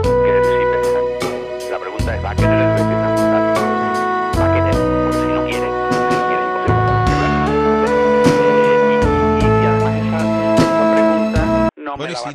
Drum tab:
CC |------------|------------|------------|x-----------|
RD |------------|------------|------------|--x-x-x-x-x-|
HH |x-x-x-x-x-x-|x-x-x-x-x-x-|x-x-x-------|------------|
SD |----r-r-----|------r-----|----r-oo----|------o-----|
T2 |------------|------------|----------o-|------------|
FT |------------|------------|-----------o|------------|
BD |o---------o-|o---------o-|o-----------|o---------o-|

CC |------------|
RD |x-x-x-x-x-x-|
HH |------------|
SD |------o-----|
T2 |------------|
FT |------------|
BD |o---------o-|